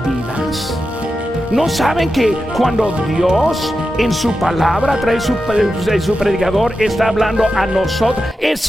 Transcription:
0.04 0.39 A#1 medium
0.04 0.20 G4 loud
0.04 cowbell medium
0.04 high conga soft
0.04 low conga medium
0.04 long guiro medium
0.21 0.36 F4 loud
0.37 0.64 G2 medium
0.37 0.54 D#4 loud
0.37 0.60 D#4 medium
0.37 0.60 G4 medium
0.37 0.60 A#4 medium
0.37 high conga medium
0.37 short guiro medium
0.53 0.70 C4 medium
0.53 short guiro medium
0.69 0.83 D#2 loud
0.69 1.63 A#3 loud
0.69 cowbell loud
0.69 high conga soft
0.69 low conga medium
0.69 long guiro medium
1.02 1.25 D#4 medium
1.02 1.25 G4 medium
1.02 1.25 A#4 medium
1.02 high conga medium
1.02 short guiro medium
1.19 short guiro medium
1.34 1.69 A#1 medium
1.34 cowbell medium
1.34 high conga soft
1.34 low conga medium
1.34 long guiro medium
1.67 1.93 G2 medium
1.67 1.90 D#4 medium
1.67 1.90 G4 medium
1.67 1.90 A#4 loud
1.67 high conga medium
1.67 low conga medium
1.67 short guiro medium
1.83 short guiro medium
1.99 2.12 D#2 loud
1.99 2.08 A#3 medium
1.99 cowbell loud
1.99 high conga soft
1.99 long guiro medium
2.17 2.32 D#4 loud
2.32 2.55 D#4 medium
2.32 2.48 D#4 loud
2.32 2.55 G4 medium
2.32 2.55 A#4 medium
2.32 high conga medium
2.32 short guiro medium
2.48 2.65 F4 loud
2.48 short guiro medium
2.64 2.98 A#1 loud
2.64 2.73 G4 loud
2.64 cowbell loud
2.64 high conga soft
2.64 low conga medium
2.64 long guiro medium
2.81 2.96 D#4 loud
2.97 3.23 G2 loud
2.97 3.20 D#4 medium
2.97 3.20 G4 medium
2.97 3.05 G4 loud
2.97 3.20 A#4 medium
2.97 high conga medium
2.97 low timbale medium
2.97 short guiro medium
3.14 3.21 F4 medium
3.14 short guiro medium
3.29 3.42 D#2 loud
3.29 4.23 D#4 loud
3.29 cowbell loud
3.29 high conga loud
3.29 long guiro medium
3.46 high conga loud
3.62 3.85 D#4 medium
3.62 3.85 G4 medium
3.62 3.85 A#4 medium
3.62 short guiro medium
3.78 low conga medium
3.78 short guiro medium
3.95 4.28 A#1 loud
3.95 cowbell medium
3.95 long guiro medium
4.11 low conga medium
4.27 4.53 G2 loud
4.27 4.50 D#4 medium
4.27 4.50 G4 medium
4.27 4.50 C5 loud
4.27 short guiro medium
4.43 low conga medium
4.43 short guiro medium
4.59 5.11 D#2 medium
4.59 4.74 D#4 medium
4.59 4.78 A#4 medium
4.59 cowbell medium
4.59 high conga soft
4.59 long guiro medium
4.76 5.08 G4 medium
4.76 5.08 C5 medium
4.92 5.15 D#4 medium
4.92 5.15 G4 medium
4.92 5.15 A#4 medium
4.92 high conga medium
4.92 short guiro medium
5.08 5.23 C5 medium
5.08 5.26 F5 medium
5.08 short guiro medium
5.24 5.51 A#1 loud
5.24 5.57 A#4 medium
5.24 5.57 D#5 loud
5.24 cowbell medium
5.24 high conga soft
5.24 low conga medium
5.24 long guiro medium
5.57 5.83 G2 medium
5.57 5.80 D#4 medium
5.57 5.72 G4 medium
5.57 5.80 G4 medium
5.57 5.80 A#4 medium
5.57 5.73 C5 medium
5.57 high conga medium
5.57 short guiro medium
5.73 6.35 D#4 medium
5.73 6.35 A#4 medium
5.73 short guiro medium
5.89 6.42 D#2 medium
5.89 cowbell loud
5.89 high conga soft
5.89 low conga medium
5.89 long guiro medium
6.22 6.45 D#4 medium
6.22 6.45 G4 medium
6.22 6.45 A#4 loud
6.22 high conga medium
6.22 short guiro medium
6.38 short guiro medium
6.54 6.81 A#1 loud
6.54 cowbell medium
6.54 high conga soft
6.54 low conga medium
6.54 long guiro medium
6.87 7.13 G2 medium
6.87 7.10 D#4 medium
6.87 7.10 G4 medium
6.87 7.10 A#4 medium
6.87 high conga medium
6.87 low timbale medium
6.87 short guiro medium
7.04 short guiro medium
7.19 7.72 G#1 medium
7.19 7.27 D#4 medium
7.19 7.27 G#4 medium
7.19 cowbell loud
7.19 high conga soft
7.19 long guiro medium
7.36 7.67 G#4 medium
7.36 7.66 C5 medium
7.52 7.75 D#4 medium
7.52 7.75 G#4 medium
7.52 7.75 C5 medium
7.52 high conga medium
7.52 short guiro medium
7.68 7.99 G#4 medium
7.68 8.02 C5 medium
7.68 short guiro medium
7.84 8.11 D#2 loud
7.84 cowbell medium
7.84 high conga soft
7.84 low conga medium
7.84 long guiro medium
8.01 8.17 G4 medium
8.01 8.16 A#4 medium
8.16 8.31 C2 medium
8.16 8.31 D#4 medium
8.16 8.31 G#4 medium
8.16 8.31 C5 medium
8.16 8.31 D#5 medium
8.16 high conga medium
8.16 short guiro medium

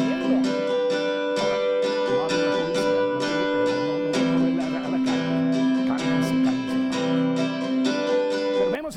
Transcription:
0.00 0.20 G3 medium
0.00 0.21 C4 medium
0.00 0.21 E4 medium
0.00 0.19 C5 medium
0.21 0.43 G3 medium
0.21 0.44 C4 medium
0.21 0.44 E4 soft
0.21 0.44 C5 medium
0.44 0.67 G3 medium
0.44 0.67 D4 medium
0.44 0.68 G4 medium
0.44 0.66 B4 loud
0.67 0.90 D4 medium
0.67 0.91 G4 medium
0.67 0.90 B4 medium
0.90 1.36 G3 medium
0.90 1.36 D4 medium
0.90 1.38 G4 medium
0.90 1.37 B4 medium
1.36 1.82 G3 loud
1.36 1.83 D4 medium
1.36 1.84 G4 medium
1.36 1.84 B4 loud
1.82 2.06 G3 medium
1.82 2.06 D4 medium
1.82 2.06 G4 medium
1.82 2.05 B4 medium
2.06 2.29 D4 soft
2.06 2.29 G4 medium
2.06 2.29 B4 medium
2.29 2.52 G3 medium
2.29 2.52 D4 medium
2.29 2.52 G4 medium
2.29 2.51 B4 loud
2.52 2.74 D4 soft
2.52 2.76 G4 medium
2.52 2.75 B4 medium
2.74 3.20 G3 medium
2.74 3.20 D4 medium
2.74 3.22 G4 medium
2.74 3.22 B4 medium
3.20 3.65 G3 medium
3.20 3.66 D4 medium
3.20 3.68 G4 medium
3.20 3.68 B4 loud
3.66 4.13 G3 medium
3.66 4.14 D4 medium
3.66 4.15 G4 medium
3.66 4.15 B4 medium
4.13 4.37 C3 medium
4.13 4.37 E3 medium
4.13 4.37 G3 medium
4.13 4.37 C4 loud
4.13 4.37 E4 loud
4.13 4.36 C5 medium
4.37 4.59 G3 medium
4.37 4.60 C4 medium
4.37 4.61 E4 medium
4.37 4.60 C5 medium
4.60 4.83 G3 medium
4.60 4.84 C4 medium
4.60 4.83 E4 medium
4.60 4.82 C5 medium
4.83 5.06 G3 soft
4.83 5.06 C4 soft
4.83 5.07 E4 medium
4.83 5.07 C5 medium
5.06 5.53 C3 medium
5.06 5.53 E3 medium
5.06 5.52 G3 medium
5.06 5.52 C4 medium
5.06 5.53 E4 medium
5.06 5.54 C5 medium
5.52 5.76 G3 medium
5.52 5.76 C4 medium
5.52 5.75 E4 medium
5.52 5.73 C5 medium
5.74 5.98 G3 soft
5.74 5.98 C4 medium
5.74 5.98 E4 medium
5.74 5.98 C5 medium
5.98 6.22 C3 medium
5.98 6.22 E3 medium
5.98 6.22 G3 medium
5.98 6.22 C4 medium
5.98 6.21 E4 loud
5.98 6.21 C5 loud
6.22 6.43 G3 soft
6.22 6.45 C4 medium
6.22 6.46 E4 medium
6.22 6.45 C5 medium
6.45 6.68 G3 medium
6.45 6.69 C4 medium
6.45 6.67 E4 medium
6.45 6.66 C5 medium
6.67 6.91 G3 soft
6.67 6.92 C4 soft
6.67 6.92 E4 medium
6.67 6.91 C5 medium
6.92 7.38 C3 medium
6.92 7.38 E3 medium
6.92 7.35 G3 medium
6.92 7.37 C4 loud
6.92 7.38 E4 loud
6.92 7.39 C5 loud
7.36 7.60 G3 medium
7.36 7.61 C4 medium
7.36 7.61 E4 medium
7.36 7.60 C5 medium
7.61 7.83 G3 soft
7.61 7.85 C4 medium
7.61 7.85 E4 medium
7.61 7.84 C5 medium
7.85 8.08 G3 medium
7.85 8.08 D4 medium
7.85 8.07 G4 medium
7.85 8.06 B4 medium
8.07 8.30 D4 medium
8.07 8.31 G4 medium
8.07 8.30 B4 medium
8.30 8.54 G3 medium
8.30 8.54 D4 medium
8.30 8.54 G4 medium
8.30 8.52 B4 medium
8.54 8.75 D4 soft
8.54 8.75 G4 medium
8.54 8.75 B4 medium

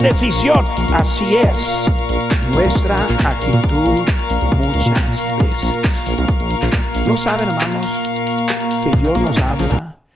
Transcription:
0.00 8.92 A#2 medium
0.00 0.07 A#2 loud
0.00 9.79 A#4 medium
0.00 9.79 F5 medium
0.00 9.79 C#6 medium
0.00 closed hi-hat medium
0.11 kick loud
0.11 closed hi-hat medium
0.22 closed hi-hat soft
0.33 0.40 A#1 loud
0.33 open hi-hat loud
0.44 closed hi-hat medium
0.55 kick loud
0.55 closed hi-hat medium
0.66 closed hi-hat medium
0.77 0.85 A#1 medium
0.77 open hi-hat loud
0.88 0.95 C2 loud
0.88 closed hi-hat medium
0.99 kick loud
0.99 closed hi-hat medium
1.10 closed hi-hat soft
1.21 open hi-hat loud
1.32 closed hi-hat medium
1.43 kick loud
1.43 closed hi-hat medium
1.54 1.62 A#2 loud
1.54 closed hi-hat medium
1.65 open hi-hat loud
1.76 closed hi-hat medium
1.87 kick loud
1.87 closed hi-hat medium
1.87 shaker soft
1.99 closed hi-hat soft
1.99 shaker soft
2.09 2.17 A#1 loud
2.09 open hi-hat loud
2.09 shaker medium
2.21 closed hi-hat soft
2.21 shaker soft
2.31 kick loud
2.31 clap loud
2.31 closed hi-hat medium
2.31 shaker soft
2.43 closed hi-hat soft
2.53 2.61 A#1 medium
2.53 open hi-hat loud
2.53 shaker medium
2.65 2.72 C2 loud
2.65 closed hi-hat medium
2.65 shaker soft
2.75 kick loud
2.75 closed hi-hat medium
2.75 shaker soft
2.87 3.01 A#1 medium
2.87 closed hi-hat medium
2.97 open hi-hat loud
2.97 shaker medium
3.09 3.16 A#1 medium
3.09 clap soft
3.09 closed hi-hat medium
3.09 shaker soft
3.19 3.27 A#2 medium
3.19 kick loud
3.19 clap loud
3.19 closed hi-hat medium
3.19 shaker soft
3.31 closed hi-hat soft
3.41 3.49 A#1 loud
3.41 open hi-hat loud
3.41 shaker medium
3.53 3.60 A#2 loud
3.53 closed hi-hat medium
3.53 shaker soft
3.64 kick loud
3.64 closed hi-hat medium
3.64 shaker soft
3.75 closed hi-hat soft
3.75 shaker soft
3.86 3.93 A#1 loud
3.86 open hi-hat loud
3.86 shaker medium
3.97 closed hi-hat medium
3.97 shaker soft
4.08 kick loud
4.08 clap loud
4.08 closed hi-hat medium
4.08 shaker soft
4.19 closed hi-hat soft
4.19 shaker soft
4.30 4.38 A#1 medium
4.30 open hi-hat loud
4.30 shaker medium
4.41 4.48 C2 loud
4.41 closed hi-hat soft
4.41 shaker soft
4.52 kick loud
4.52 closed hi-hat medium
4.52 shaker soft
4.63 closed hi-hat soft
4.63 shaker soft
4.74 4.82 C#2 loud
4.74 open hi-hat loud
4.74 shaker medium
4.85 4.93 A#2 medium
4.85 closed hi-hat medium
4.85 shaker soft
4.96 kick loud
4.96 clap loud
4.96 closed hi-hat medium
4.96 shaker soft
5.07 5.15 A#2 medium
5.07 closed hi-hat medium
5.18 open hi-hat loud
5.18 shaker medium
5.30 closed hi-hat medium
5.30 shaker soft
5.40 kick loud
5.40 closed hi-hat medium
5.40 shaker soft
5.52 closed hi-hat medium
5.52 shaker soft
5.62 5.70 A#1 loud
5.62 open hi-hat loud
5.62 shaker medium
5.74 closed hi-hat soft
5.74 shaker soft
5.84 kick loud
5.84 clap loud
5.84 closed hi-hat medium
5.84 shaker soft
5.96 closed hi-hat medium
6.06 6.14 A#1 medium
6.06 open hi-hat loud
6.06 shaker medium
6.18 6.25 C2 loud
6.18 closed hi-hat medium
6.18 shaker soft
6.28 kick loud
6.28 closed hi-hat medium
6.28 shaker soft
6.40 6.54 A#1 medium
6.40 closed hi-hat medium
6.50 open hi-hat loud
6.50 shaker medium
6.62 6.69 A#1 medium
6.62 clap soft
6.62 closed hi-hat medium
6.62 shaker soft
6.72 6.80 A#2 medium
6.72 kick loud
6.72 clap loud
6.72 closed hi-hat medium
6.72 shaker soft
6.84 closed hi-hat medium
6.95 7.02 A#1 medium
6.95 open hi-hat loud
6.95 shaker medium
7.06 7.13 A#2 medium
7.06 closed hi-hat soft
7.06 shaker soft
7.17 closed hi-hat medium
7.17 shaker soft
7.28 clap soft
7.28 closed hi-hat medium
7.28 shaker soft
7.39 open hi-hat loud
7.39 shaker medium
7.50 closed hi-hat medium
7.50 shaker soft
7.61 clap loud
7.61 closed hi-hat medium
7.61 shaker soft
7.72 closed hi-hat medium
7.72 shaker soft
7.83 open hi-hat loud
7.83 shaker medium
7.94 closed hi-hat medium
7.94 shaker soft
8.05 closed hi-hat medium
8.05 shaker soft
8.16 closed hi-hat medium
8.16 shaker soft
8.27 open hi-hat loud
8.27 shaker medium
8.38 closed hi-hat medium
8.38 shaker soft
8.49 clap loud
8.49 closed hi-hat medium
8.49 shaker soft
8.60 closed hi-hat medium
8.60 shaker soft
8.71 open hi-hat loud
8.71 shaker medium
8.82 closed hi-hat medium
8.82 shaker soft
8.93 8.99 A#2 loud
8.93 9.79 A#2 medium
8.93 kick loud
8.93 closed hi-hat medium
8.93 shaker soft
9.04 9.08 C#3 loud
9.04 closed hi-hat medium
9.04 shaker soft
9.15 9.23 A#1 loud
9.15 9.28 A#3 medium
9.15 open hi-hat loud
9.15 shaker medium
9.27 9.50 G#2 medium
9.27 closed hi-hat medium
9.27 shaker soft
9.37 kick loud
9.37 clap loud
9.37 closed hi-hat medium
9.37 shaker soft
9.49 9.54 A#2 medium
9.49 closed hi-hat medium
9.59 9.67 A#1 medium
9.59 9.66 F3 medium
9.59 open hi-hat loud
9.59 shaker medium
9.71 9.78 C2 loud
9.71 9.77 A#2 loud
9.71 closed hi-hat medium
9.71 shaker soft

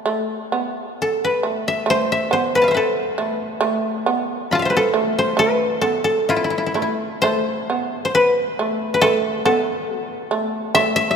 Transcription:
0.06 0.52 A3 medium
0.52 1.43 B3 soft
1.02 2.76 A4 medium
1.25 1.96 B4 medium
1.43 1.85 A3 soft
1.68 2.12 E5 medium
1.86 2.31 A3 medium
1.90 2.32 C5 medium
2.12 2.67 E5 medium
2.31 3.18 B3 medium
2.31 2.61 C5 medium
2.55 2.74 B4 medium
2.55 2.77 B5 soft
2.62 4.08 F5 soft
2.62 3.87 A5 soft
2.68 4.42 C5 soft
2.68 4.17 E5 soft
2.74 4.67 A4 medium
2.74 4.52 B4 soft
3.18 3.59 A3 medium
3.61 4.05 A3 medium
4.06 4.93 B3 medium
4.51 6.29 F4 medium
4.51 5.81 A5 soft
4.51 4.71 B5 soft
4.59 6.11 E5 soft
4.59 6.04 F5 soft
4.65 5.18 C5 soft
4.70 5.25 B4 soft
4.77 5.81 A4 medium
4.94 5.36 A3 medium
5.19 5.45 C5 medium
5.37 5.80 A3 medium
5.37 7.17 B4 medium
5.81 6.74 B3 soft
5.81 6.04 A4 medium
6.04 7.95 A4 medium
6.29 6.36 E4 soft
6.29 8.48 F4 medium
6.36 6.44 E4 soft
6.44 6.50 E4 soft
6.50 6.58 E4 soft
6.58 6.66 E4 soft
6.66 6.74 E4 soft
6.74 7.21 A3 soft
6.74 6.82 E4 soft
6.82 9.08 E4 soft
7.22 7.68 A3 medium
7.22 8.05 C5 medium
7.70 8.58 B3 soft
8.05 8.21 C5 medium
8.15 8.94 B4 medium
8.59 9.01 A3 medium
8.94 10.72 B4 medium
9.01 9.44 A3 medium
9.01 9.45 A4 medium
9.45 10.31 B3 medium
9.45 10.00 A4 medium
10.00 11.16 F4 medium
10.31 10.73 A3 medium
10.75 11.16 A3 medium
10.75 10.96 E5 loud
10.96 11.10 E5 medium
11.11 11.16 E5 medium

